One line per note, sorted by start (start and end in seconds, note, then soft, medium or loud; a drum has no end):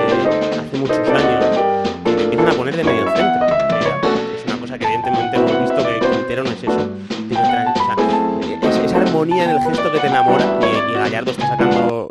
0.00 0.18 C2 medium
0.00 0.10 G4 medium
0.00 0.10 D5 medium
0.07 0.21 C5 medium
0.07 snare soft
0.12 0.21 C4 medium
0.12 0.21 F4 medium
0.12 0.21 G4 medium
0.19 0.51 D2 medium
0.19 brush sweep soft
0.19 kick soft
0.19 snare soft
0.24 0.53 D#4 medium
0.24 0.54 A4 medium
0.24 0.53 C5 medium
0.24 0.53 D#5 medium
0.30 snare soft
0.41 snare soft
0.51 0.71 D#2 medium
0.51 kick soft
0.51 snare medium
0.51 hi-hat pedal soft
0.72 muted upright bass stroke soft
0.72 snare soft
0.85 1.17 C2 medium
0.85 brush sweep soft
0.85 kick soft
0.85 snare soft
0.89 1.05 D#4 medium
0.89 1.06 A4 medium
0.89 1.08 C5 medium
0.89 1.08 D#5 medium
1.07 1.49 C4 medium
1.07 1.20 D4 medium
1.07 1.39 D#4 medium
1.07 1.21 F#4 medium
1.07 1.39 A4 medium
1.07 1.20 D5 medium
1.18 1.50 D2 medium
1.18 kick soft
1.18 snare medium
1.18 hi-hat pedal medium
1.22 1.41 F#4 medium
1.22 1.41 D5 medium
1.22 1.40 D#5 medium
1.22 1.41 F#5 medium
1.40 1.52 D#4 medium
1.40 1.52 A4 medium
1.40 1.52 C5 medium
1.40 1.52 D#5 medium
1.40 snare soft
1.51 1.83 G2 medium
1.51 brush sweep soft
1.51 kick soft
1.51 snare soft
1.56 1.85 G4 medium
1.56 1.85 A#4 medium
1.56 1.85 D5 medium
1.56 1.85 G5 medium
1.84 2.16 F2 medium
1.84 kick soft
1.84 snare medium
1.84 hi-hat pedal medium
2.05 2.36 A#3 medium
2.05 2.36 D4 medium
2.05 2.36 F4 medium
2.05 2.36 A4 medium
2.05 snare soft
2.17 2.37 A2 medium
2.17 brush sweep medium
2.17 kick soft
2.17 snare soft
2.38 2.49 A#3 medium
2.38 2.49 D4 medium
2.38 2.49 F4 medium
2.38 2.49 A4 medium
2.38 muted upright bass stroke soft
2.50 2.82 F2 medium
2.50 kick soft
2.50 snare medium
2.50 hi-hat pedal medium
2.71 snare soft
2.82 3.14 F#2 medium
2.82 3.02 A#3 medium
2.82 3.02 C#4 medium
2.82 3.02 E4 soft
2.82 3.02 F#4 medium
2.82 brush sweep soft
2.82 kick soft
2.82 snare soft
2.87 3.06 C#5 medium
3.06 3.17 E5 loud
3.15 3.47 E2 medium
3.15 kick soft
3.15 snare medium
3.15 hi-hat pedal medium
3.20 3.38 F#5 loud
3.41 3.51 D#5 medium
3.48 3.59 D2 medium
3.48 3.71 E5 loud
3.48 high tom soft
3.59 3.69 C#2 medium
3.59 high tom medium
3.69 3.80 A#1 medium
3.69 3.83 D5 medium
3.69 high tom medium
3.80 4.01 C#2 medium
3.80 snare medium
3.80 hi-hat pedal medium
3.85 4.04 C#5 medium
4.02 4.13 B2 medium
4.02 4.13 A3 medium
4.02 4.13 C#4 medium
4.02 4.14 D4 medium
4.02 4.14 F#4 medium
4.02 4.35 A4 medium
4.02 kick medium
4.02 crash medium
4.14 4.46 B1 medium
4.14 brush sweep soft
4.14 kick soft
4.14 snare soft
4.47 4.79 E1 medium
4.47 kick soft
4.47 snare medium
4.47 hi-hat pedal medium
4.80 5.12 F#1 medium
4.80 5.03 A5 medium
4.80 brush sweep soft
4.80 kick soft
4.80 snare soft
5.04 5.14 G5 medium
5.13 5.45 A1 medium
5.13 kick soft
5.13 snare medium
5.13 hi-hat pedal medium
5.18 5.37 F#5 medium
5.35 5.77 B3 medium
5.35 5.77 C4 medium
5.35 5.77 E4 medium
5.35 5.77 F#4 medium
5.35 5.47 E5 medium
5.35 snare soft
5.46 5.66 D2 medium
5.46 5.69 F#5 medium
5.46 brush sweep soft
5.46 kick soft
5.46 snare soft
5.67 5.80 E5 medium
5.67 muted upright bass stroke soft
5.79 6.11 C2 medium
5.79 kick soft
5.79 snare medium
5.79 hi-hat pedal soft
5.84 6.02 D5 medium
6.00 6.11 B3 medium
6.00 6.11 C4 medium
6.00 6.11 E4 medium
6.00 6.11 F#4 medium
6.00 6.43 C5 medium
6.00 snare soft
6.12 6.44 B1 medium
6.12 brush sweep soft
6.12 kick soft
6.12 snare soft
6.45 6.77 F#2 medium
6.45 kick soft
6.45 snare medium
6.45 hi-hat pedal medium
6.67 6.77 A3 medium
6.67 6.77 B3 medium
6.67 6.77 D4 medium
6.67 6.77 F#4 medium
6.78 7.10 G2 medium
6.78 brush sweep soft
6.78 kick soft
6.78 snare soft
7.10 7.42 A2 medium
7.10 kick soft
7.10 snare medium
7.10 hi-hat pedal soft
7.32 7.45 G5 medium
7.32 snare soft
7.43 7.74 B2 medium
7.43 brush sweep soft
7.43 kick soft
7.43 snare soft
7.49 7.67 F#5 medium
7.66 7.77 A5 medium
7.75 8.07 G2 medium
7.75 kick soft
7.75 snare medium
7.75 hi-hat pedal medium
7.79 7.98 B5 medium
7.97 8.39 A3 medium
7.97 8.40 C4 medium
7.97 8.40 E4 medium
7.97 8.40 G#4 medium
7.97 8.09 G#5 medium
7.97 snare soft
8.08 8.41 F#2 medium
8.08 brush sweep soft
8.08 kick soft
8.08 snare soft
8.13 8.61 A5 medium
8.41 8.73 E2 medium
8.41 kick soft
8.41 snare medium
8.41 hi-hat pedal soft
8.62 8.93 A3 medium
8.62 8.93 C4 medium
8.62 8.94 D#4 medium
8.62 8.94 F#4 medium
8.62 9.06 D#5 medium
8.62 snare soft
8.74 8.94 B1 medium
8.74 brush sweep soft
8.74 kick soft
8.74 snare soft
8.94 9.06 A3 medium
8.94 9.06 C4 medium
8.94 9.06 D#4 medium
8.94 9.06 F#4 medium
8.94 muted upright bass stroke soft
9.06 9.39 C2 medium
9.06 kick soft
9.06 snare medium
9.06 hi-hat pedal medium
9.31 9.41 A5 medium
9.40 9.72 G1 medium
9.40 brush sweep soft
9.40 kick soft
9.40 snare soft
9.46 9.64 G5 medium
9.65 9.75 B4 medium
9.73 9.92 A1 medium
9.73 kick soft
9.73 snare medium
9.73 hi-hat pedal soft
9.78 9.96 D5 medium
9.95 10.07 F#5 medium
9.95 snare soft
10.06 10.38 B1 medium
10.06 brush sweep soft
10.06 kick soft
10.06 snare soft
10.12 10.29 G5 loud
10.27 10.69 G3 medium
10.27 10.69 B3 medium
10.27 10.70 D4 medium
10.27 10.70 F#4 medium
10.31 10.41 F#5 medium
10.38 10.58 A1 medium
10.38 kick soft
10.38 snare medium
10.38 hi-hat pedal medium
10.44 10.62 E5 medium
10.60 10.73 C#5 medium
10.60 muted upright bass stroke soft
10.60 snare soft
10.72 11.03 G#1 medium
10.72 10.94 D5 medium
10.72 brush sweep soft
10.72 kick soft
10.72 snare soft
10.95 11.01 F#4 medium
11.04 11.36 B1 medium
11.04 kick soft
11.04 snare medium
11.04 hi-hat pedal medium
11.26 snare soft
11.38 11.69 C#2 medium
11.38 11.60 G#5 medium
11.38 brush sweep soft
11.38 kick soft
11.38 snare soft
11.59 11.90 G#3 medium
11.59 11.90 B3 medium
11.59 11.90 D4 medium
11.59 11.90 F4 medium
11.59 11.72 F#5 medium
11.70 11.90 F2 medium
11.70 kick soft
11.70 snare medium
11.70 hi-hat pedal medium
11.76 11.90 F5 medium